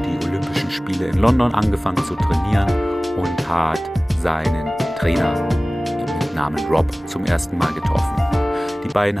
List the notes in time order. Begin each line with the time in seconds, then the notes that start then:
Already playing: D3 D4 F4 A#4 D5 F5
0.21 closed hi-hat, shaker
0.42 snare, closed hi-hat
0.56 snare, closed hi-hat, shaker
0.92 closed hi-hat, shaker
1.13 kick, shaker
1.27 kick, closed hi-hat, shaker
1.62 kick, closed hi-hat, shaker
1.96 D6, snare, closed hi-hat, shaker
2.18 A#5, kick
2.32 G5, kick, snare, closed hi-hat, shaker
2.53 F5, kick, shaker
2.66 D4 F4 A4, kick, closed hi-hat, shaker
3.03 closed hi-hat, shaker
3.24 A4, snare, closed hi-hat
3.39 snare, closed hi-hat, shaker
3.74 G4, closed hi-hat, shaker
3.95 kick, shaker
4.09 kick, closed hi-hat, shaker
4.44 A4 D5, kick, closed hi-hat, shaker
4.66 F5
4.79 E5, snare, closed hi-hat, shaker
5.02 D5, kick
5.15 D3 A#3 D4 F4 E5, closed hi-hat, shaker
5.24 F5
5.36 shaker
5.50 F4, kick, closed hi-hat, shaker
5.86 closed hi-hat, shaker
6.07 A4, snare, closed hi-hat
6.21 snare, closed hi-hat, shaker
6.56 G4, closed hi-hat, shaker
6.77 kick, shaker
6.92 closed hi-hat, shaker
7.27 kick, closed hi-hat, shaker
7.61 D6, snare, closed hi-hat, shaker
7.82 A#5, kick
7.96 G5, kick, closed hi-hat, shaker
8.17 F5, kick, shaker
8.31 D4 F4 A4, kick, closed hi-hat, shaker
8.68 closed hi-hat, shaker
8.89 snare